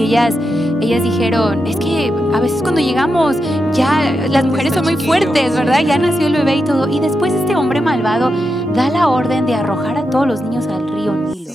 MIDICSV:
0, 0, Header, 1, 3, 480
1, 0, Start_track
1, 0, Tempo, 811908
1, 521, Time_signature, 3, 2, 24, 8
1, 522, Tempo, 890208
1, 1002, Tempo, 836820
1, 3882, Tempo, 904977
1, 4362, Tempo, 944882
1, 5322, Tempo, 969305
1, 6186, End_track
2, 0, Start_track
2, 0, Title_t, "Alto saxophone"
2, 0, Program_c, 0, 65
2, 43, Note_on_c, 0, 62, 64
2, 522, Note_off_c, 0, 62, 0
2, 525, Note_on_c, 0, 65, 73
2, 757, Note_on_c, 0, 63, 57
2, 765, Note_off_c, 0, 65, 0
2, 995, Note_on_c, 0, 68, 70
2, 1004, Note_off_c, 0, 63, 0
2, 1484, Note_on_c, 0, 66, 54
2, 1492, Note_off_c, 0, 68, 0
2, 1716, Note_on_c, 0, 65, 65
2, 1725, Note_off_c, 0, 66, 0
2, 1963, Note_on_c, 0, 63, 69
2, 1971, Note_off_c, 0, 65, 0
2, 2189, Note_on_c, 0, 61, 66
2, 2198, Note_off_c, 0, 63, 0
2, 2355, Note_off_c, 0, 61, 0
2, 2425, Note_on_c, 0, 60, 69
2, 2659, Note_on_c, 0, 61, 59
2, 2668, Note_off_c, 0, 60, 0
2, 2905, Note_off_c, 0, 61, 0
2, 2912, Note_on_c, 0, 63, 59
2, 3243, Note_off_c, 0, 63, 0
2, 3386, Note_on_c, 0, 65, 76
2, 3633, Note_on_c, 0, 63, 62
2, 3642, Note_off_c, 0, 65, 0
2, 3887, Note_on_c, 0, 68, 60
2, 3895, Note_off_c, 0, 63, 0
2, 4123, Note_on_c, 0, 66, 61
2, 4131, Note_off_c, 0, 68, 0
2, 4365, Note_on_c, 0, 65, 68
2, 4372, Note_off_c, 0, 66, 0
2, 4849, Note_off_c, 0, 65, 0
2, 4854, Note_on_c, 0, 63, 58
2, 5543, Note_off_c, 0, 63, 0
2, 5552, Note_on_c, 0, 60, 50
2, 5785, Note_on_c, 0, 63, 55
2, 5792, Note_off_c, 0, 60, 0
2, 6186, Note_off_c, 0, 63, 0
2, 6186, End_track
3, 0, Start_track
3, 0, Title_t, "Grand piano"
3, 0, Program_c, 1, 0
3, 0, Control_c, 1, 64, 127
3, 0, Note_on_c, 1, 44, 37
3, 0, Note_on_c, 1, 52, 34
3, 0, Note_on_c, 1, 56, 33
3, 0, Note_on_c, 1, 59, 36
3, 59, Note_off_c, 1, 52, 0
3, 59, Note_on_c, 1, 52, 31
3, 63, Note_off_c, 1, 56, 0
3, 63, Note_on_c, 1, 56, 33
3, 65, Note_off_c, 1, 59, 0
3, 65, Note_on_c, 1, 59, 33
3, 266, Note_off_c, 1, 52, 0
3, 268, Note_off_c, 1, 56, 0
3, 270, Note_off_c, 1, 59, 0
3, 295, Note_on_c, 1, 52, 34
3, 295, Note_on_c, 1, 56, 34
3, 298, Note_on_c, 1, 59, 37
3, 505, Note_off_c, 1, 52, 0
3, 505, Note_off_c, 1, 56, 0
3, 507, Note_off_c, 1, 59, 0
3, 529, Control_c, 1, 64, 0
3, 535, Note_off_c, 1, 44, 0
3, 539, Note_on_c, 1, 42, 37
3, 618, Control_c, 1, 64, 127
3, 759, Note_off_c, 1, 42, 0
3, 773, Note_on_c, 1, 51, 35
3, 776, Note_on_c, 1, 58, 35
3, 777, Note_on_c, 1, 61, 38
3, 988, Note_off_c, 1, 51, 0
3, 989, Note_off_c, 1, 58, 0
3, 990, Note_off_c, 1, 61, 0
3, 1006, Note_on_c, 1, 51, 33
3, 1013, Note_on_c, 1, 58, 38
3, 1014, Note_on_c, 1, 61, 35
3, 1227, Note_off_c, 1, 51, 0
3, 1230, Note_off_c, 1, 58, 0
3, 1231, Note_off_c, 1, 61, 0
3, 1254, Note_on_c, 1, 51, 35
3, 1254, Note_on_c, 1, 61, 37
3, 1255, Note_on_c, 1, 58, 34
3, 1466, Note_off_c, 1, 51, 0
3, 1466, Note_off_c, 1, 58, 0
3, 1466, Note_off_c, 1, 61, 0
3, 1482, Note_on_c, 1, 51, 37
3, 1485, Note_on_c, 1, 58, 35
3, 1485, Note_on_c, 1, 61, 40
3, 1699, Note_off_c, 1, 51, 0
3, 1701, Note_off_c, 1, 58, 0
3, 1701, Note_off_c, 1, 61, 0
3, 1730, Note_on_c, 1, 51, 38
3, 1730, Note_on_c, 1, 58, 35
3, 1732, Note_on_c, 1, 61, 41
3, 1942, Note_off_c, 1, 51, 0
3, 1942, Note_off_c, 1, 58, 0
3, 1943, Note_off_c, 1, 61, 0
3, 1965, Note_on_c, 1, 43, 43
3, 1971, Control_c, 1, 64, 0
3, 2041, Control_c, 1, 64, 127
3, 2194, Note_off_c, 1, 43, 0
3, 2201, Note_on_c, 1, 51, 38
3, 2201, Note_on_c, 1, 58, 40
3, 2206, Note_on_c, 1, 61, 40
3, 2415, Note_off_c, 1, 51, 0
3, 2415, Note_off_c, 1, 58, 0
3, 2418, Note_off_c, 1, 61, 0
3, 2436, Note_on_c, 1, 51, 39
3, 2441, Note_on_c, 1, 58, 36
3, 2441, Note_on_c, 1, 61, 41
3, 2652, Note_off_c, 1, 51, 0
3, 2654, Note_off_c, 1, 58, 0
3, 2654, Note_off_c, 1, 61, 0
3, 2674, Note_on_c, 1, 51, 37
3, 2675, Note_on_c, 1, 61, 39
3, 2676, Note_on_c, 1, 58, 37
3, 2890, Note_off_c, 1, 51, 0
3, 2890, Note_off_c, 1, 58, 0
3, 2890, Note_off_c, 1, 61, 0
3, 2915, Note_on_c, 1, 51, 37
3, 2915, Note_on_c, 1, 58, 37
3, 2920, Note_on_c, 1, 61, 37
3, 3130, Note_off_c, 1, 51, 0
3, 3130, Note_off_c, 1, 58, 0
3, 3132, Note_off_c, 1, 61, 0
3, 3154, Note_on_c, 1, 51, 38
3, 3156, Note_on_c, 1, 58, 36
3, 3157, Note_on_c, 1, 61, 37
3, 3370, Note_off_c, 1, 51, 0
3, 3371, Note_off_c, 1, 58, 0
3, 3371, Note_off_c, 1, 61, 0
3, 3394, Note_on_c, 1, 44, 40
3, 3401, Control_c, 1, 64, 0
3, 3494, Control_c, 1, 64, 127
3, 3628, Note_off_c, 1, 44, 0
3, 3630, Note_on_c, 1, 51, 36
3, 3635, Note_on_c, 1, 56, 37
3, 3640, Note_on_c, 1, 60, 41
3, 3858, Note_off_c, 1, 51, 0
3, 3860, Note_off_c, 1, 56, 0
3, 3863, Note_off_c, 1, 60, 0
3, 3884, Note_on_c, 1, 51, 32
3, 3884, Note_on_c, 1, 56, 35
3, 3886, Note_on_c, 1, 60, 38
3, 4098, Note_off_c, 1, 51, 0
3, 4098, Note_off_c, 1, 56, 0
3, 4099, Note_off_c, 1, 60, 0
3, 4122, Note_on_c, 1, 56, 34
3, 4123, Note_on_c, 1, 51, 34
3, 4126, Note_on_c, 1, 60, 34
3, 4343, Note_off_c, 1, 51, 0
3, 4343, Note_off_c, 1, 56, 0
3, 4345, Note_off_c, 1, 60, 0
3, 4365, Note_on_c, 1, 46, 42
3, 4372, Control_c, 1, 64, 0
3, 4453, Control_c, 1, 64, 127
3, 4598, Note_off_c, 1, 46, 0
3, 4610, Note_on_c, 1, 54, 32
3, 4613, Note_on_c, 1, 61, 40
3, 4831, Note_off_c, 1, 54, 0
3, 4832, Note_off_c, 1, 61, 0
3, 4850, Note_on_c, 1, 44, 37
3, 4856, Control_c, 1, 64, 0
3, 4931, Control_c, 1, 64, 127
3, 5081, Note_off_c, 1, 44, 0
3, 5084, Note_on_c, 1, 51, 31
3, 5086, Note_on_c, 1, 60, 29
3, 5087, Note_on_c, 1, 63, 34
3, 5300, Note_off_c, 1, 51, 0
3, 5302, Note_off_c, 1, 60, 0
3, 5302, Note_off_c, 1, 63, 0
3, 5324, Note_on_c, 1, 51, 31
3, 5330, Note_on_c, 1, 60, 30
3, 5330, Note_on_c, 1, 63, 34
3, 5534, Note_off_c, 1, 51, 0
3, 5538, Note_off_c, 1, 60, 0
3, 5538, Note_off_c, 1, 63, 0
3, 5556, Note_on_c, 1, 60, 30
3, 5557, Note_on_c, 1, 51, 28
3, 5558, Note_on_c, 1, 63, 32
3, 5773, Note_off_c, 1, 60, 0
3, 5774, Note_off_c, 1, 51, 0
3, 5774, Note_off_c, 1, 63, 0
3, 5795, Note_on_c, 1, 60, 28
3, 5796, Note_on_c, 1, 51, 29
3, 5801, Note_on_c, 1, 63, 33
3, 6020, Note_off_c, 1, 51, 0
3, 6020, Note_off_c, 1, 60, 0
3, 6023, Note_off_c, 1, 63, 0
3, 6047, Note_on_c, 1, 51, 30
3, 6048, Note_on_c, 1, 60, 32
3, 6050, Note_on_c, 1, 63, 37
3, 6186, Note_off_c, 1, 51, 0
3, 6186, Note_off_c, 1, 60, 0
3, 6186, Note_off_c, 1, 63, 0
3, 6186, End_track
0, 0, End_of_file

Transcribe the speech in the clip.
y ellas, ellas dijeron, es que a veces cuando llegamos ya las mujeres son muy chiquillo". fuertes, ¿verdad? Ya nació el bebé y todo. Y después este hombre malvado da la orden de arrojar a todos los niños al río Nilo.